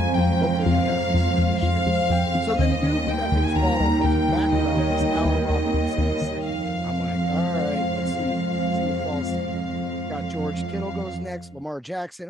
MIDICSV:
0, 0, Header, 1, 7, 480
1, 0, Start_track
1, 0, Key_signature, -4, "minor"
1, 0, Tempo, 483871
1, 650, Time_signature, 4, 2, 24, 8
1, 11546, End_track
2, 0, Start_track
2, 0, Title_t, "Grand piano"
2, 0, Program_c, 0, 0
2, 0, Control_c, 0, 64, 127
2, 0, Note_on_c, 0, 82, 40
2, 611, Note_off_c, 0, 82, 0
2, 2099, Note_on_c, 0, 79, 40
2, 2588, Control_c, 0, 64, 0
2, 2745, Control_c, 0, 64, 127
2, 3495, Note_off_c, 0, 79, 0
2, 4745, Note_on_c, 0, 73, 34
2, 6137, Note_off_c, 0, 73, 0
2, 6430, Control_c, 0, 64, 0
2, 6561, Control_c, 0, 64, 127
2, 10269, Control_c, 0, 64, 0
2, 11546, End_track
3, 0, Start_track
3, 0, Title_t, "Violin section"
3, 0, Program_c, 1, 48
3, 0, Note_on_c, 1, 80, 65
3, 157, Note_off_c, 1, 80, 0
3, 159, Note_on_c, 1, 79, 57
3, 636, Note_on_c, 1, 77, 64
3, 644, Note_off_c, 1, 79, 0
3, 1583, Note_off_c, 1, 77, 0
3, 1604, Note_on_c, 1, 77, 74
3, 2547, Note_off_c, 1, 77, 0
3, 2573, Note_on_c, 1, 75, 64
3, 3042, Note_off_c, 1, 75, 0
3, 3056, Note_on_c, 1, 79, 64
3, 3413, Note_off_c, 1, 79, 0
3, 3414, Note_on_c, 1, 80, 59
3, 3532, Note_off_c, 1, 80, 0
3, 3532, Note_on_c, 1, 82, 65
3, 4009, Note_on_c, 1, 79, 56
3, 4011, Note_off_c, 1, 82, 0
3, 4489, Note_off_c, 1, 79, 0
3, 4492, Note_on_c, 1, 75, 57
3, 5432, Note_off_c, 1, 75, 0
3, 5449, Note_on_c, 1, 75, 47
3, 6390, Note_off_c, 1, 75, 0
3, 6411, Note_on_c, 1, 77, 40
3, 11004, Note_off_c, 1, 77, 0
3, 11546, End_track
4, 0, Start_track
4, 0, Title_t, "Analog synth pad"
4, 0, Program_c, 2, 89
4, 0, Note_on_c, 2, 56, 51
4, 0, Note_on_c, 2, 60, 54
4, 0, Note_on_c, 2, 72, 53
4, 0, Note_on_c, 2, 77, 55
4, 2531, Note_off_c, 2, 60, 0
4, 2532, Note_off_c, 2, 56, 0
4, 2532, Note_off_c, 2, 72, 0
4, 2532, Note_off_c, 2, 77, 0
4, 2572, Note_on_c, 2, 63, 52
4, 2573, Note_on_c, 2, 55, 52
4, 2573, Note_on_c, 2, 70, 55
4, 2577, Note_on_c, 2, 79, 57
4, 6410, Note_on_c, 2, 56, 51
4, 6410, Note_on_c, 2, 60, 48
4, 6411, Note_off_c, 2, 55, 0
4, 6411, Note_off_c, 2, 63, 0
4, 6411, Note_off_c, 2, 70, 0
4, 6412, Note_on_c, 2, 77, 47
4, 6413, Note_off_c, 2, 79, 0
4, 6413, Note_on_c, 2, 72, 46
4, 11004, Note_off_c, 2, 56, 0
4, 11004, Note_off_c, 2, 60, 0
4, 11005, Note_off_c, 2, 72, 0
4, 11005, Note_off_c, 2, 77, 0
4, 11546, End_track
5, 0, Start_track
5, 0, Title_t, "Synth arpeggio sound"
5, 0, Program_c, 3, 84
5, 176, Note_on_c, 3, 53, 67
5, 318, Note_off_c, 3, 53, 0
5, 414, Note_on_c, 3, 60, 49
5, 557, Note_off_c, 3, 60, 0
5, 652, Note_on_c, 3, 53, 75
5, 795, Note_off_c, 3, 53, 0
5, 1132, Note_on_c, 3, 65, 47
5, 1275, Note_off_c, 3, 65, 0
5, 1371, Note_on_c, 3, 53, 67
5, 1515, Note_off_c, 3, 53, 0
5, 1614, Note_on_c, 3, 65, 53
5, 1757, Note_off_c, 3, 65, 0
5, 1853, Note_on_c, 3, 56, 51
5, 1996, Note_off_c, 3, 56, 0
5, 2093, Note_on_c, 3, 53, 63
5, 2236, Note_off_c, 3, 53, 0
5, 2329, Note_on_c, 3, 60, 50
5, 2473, Note_off_c, 3, 60, 0
5, 2569, Note_on_c, 3, 51, 73
5, 2713, Note_off_c, 3, 51, 0
5, 3051, Note_on_c, 3, 63, 47
5, 3194, Note_off_c, 3, 63, 0
5, 3291, Note_on_c, 3, 51, 68
5, 3435, Note_off_c, 3, 51, 0
5, 3532, Note_on_c, 3, 63, 49
5, 3675, Note_off_c, 3, 63, 0
5, 3771, Note_on_c, 3, 55, 46
5, 3914, Note_off_c, 3, 55, 0
5, 4013, Note_on_c, 3, 51, 62
5, 4156, Note_off_c, 3, 51, 0
5, 4254, Note_on_c, 3, 58, 45
5, 4397, Note_off_c, 3, 58, 0
5, 4491, Note_on_c, 3, 51, 65
5, 4634, Note_off_c, 3, 51, 0
5, 4971, Note_on_c, 3, 63, 45
5, 5115, Note_off_c, 3, 63, 0
5, 5212, Note_on_c, 3, 51, 64
5, 5355, Note_off_c, 3, 51, 0
5, 5448, Note_on_c, 3, 63, 50
5, 5592, Note_off_c, 3, 63, 0
5, 5684, Note_on_c, 3, 55, 44
5, 5829, Note_off_c, 3, 55, 0
5, 5928, Note_on_c, 3, 51, 58
5, 6073, Note_off_c, 3, 51, 0
5, 6169, Note_on_c, 3, 58, 38
5, 6313, Note_off_c, 3, 58, 0
5, 11546, End_track
6, 0, Start_track
6, 0, Title_t, "Analog synth bass"
6, 0, Program_c, 4, 38
6, 174, Note_on_c, 4, 41, 68
6, 317, Note_off_c, 4, 41, 0
6, 415, Note_on_c, 4, 53, 51
6, 557, Note_off_c, 4, 53, 0
6, 655, Note_on_c, 4, 41, 73
6, 797, Note_off_c, 4, 41, 0
6, 888, Note_on_c, 4, 53, 45
6, 1033, Note_off_c, 4, 53, 0
6, 1131, Note_on_c, 4, 41, 50
6, 1275, Note_off_c, 4, 41, 0
6, 1369, Note_on_c, 4, 41, 65
6, 1513, Note_off_c, 4, 41, 0
6, 1608, Note_on_c, 4, 41, 48
6, 1753, Note_off_c, 4, 41, 0
6, 1846, Note_on_c, 4, 41, 51
6, 1991, Note_off_c, 4, 41, 0
6, 2082, Note_on_c, 4, 41, 67
6, 2228, Note_off_c, 4, 41, 0
6, 2331, Note_on_c, 4, 53, 48
6, 2475, Note_off_c, 4, 53, 0
6, 2567, Note_on_c, 4, 39, 76
6, 2711, Note_off_c, 4, 39, 0
6, 2806, Note_on_c, 4, 51, 47
6, 2951, Note_off_c, 4, 51, 0
6, 3047, Note_on_c, 4, 39, 45
6, 3192, Note_off_c, 4, 39, 0
6, 3290, Note_on_c, 4, 39, 60
6, 3434, Note_off_c, 4, 39, 0
6, 3524, Note_on_c, 4, 39, 49
6, 3670, Note_off_c, 4, 39, 0
6, 3769, Note_on_c, 4, 39, 47
6, 3913, Note_off_c, 4, 39, 0
6, 4007, Note_on_c, 4, 39, 70
6, 4151, Note_off_c, 4, 39, 0
6, 4250, Note_on_c, 4, 51, 47
6, 4394, Note_off_c, 4, 51, 0
6, 4484, Note_on_c, 4, 39, 65
6, 4630, Note_off_c, 4, 39, 0
6, 4722, Note_on_c, 4, 51, 43
6, 4869, Note_off_c, 4, 51, 0
6, 4966, Note_on_c, 4, 39, 48
6, 5111, Note_off_c, 4, 39, 0
6, 5204, Note_on_c, 4, 39, 54
6, 5350, Note_off_c, 4, 39, 0
6, 5449, Note_on_c, 4, 39, 43
6, 5593, Note_off_c, 4, 39, 0
6, 5690, Note_on_c, 4, 39, 40
6, 5834, Note_off_c, 4, 39, 0
6, 5931, Note_on_c, 4, 39, 64
6, 6075, Note_off_c, 4, 39, 0
6, 6165, Note_on_c, 4, 51, 43
6, 6310, Note_off_c, 4, 51, 0
6, 11546, End_track
7, 0, Start_track
7, 0, Title_t, "Cello section"
7, 0, Program_c, 5, 48
7, 0, Note_on_c, 5, 41, 41
7, 2533, Note_off_c, 5, 41, 0
7, 2573, Note_on_c, 5, 39, 49
7, 6173, Note_off_c, 5, 39, 0
7, 6414, Note_on_c, 5, 41, 36
7, 11006, Note_off_c, 5, 41, 0
7, 11546, End_track
0, 0, End_of_file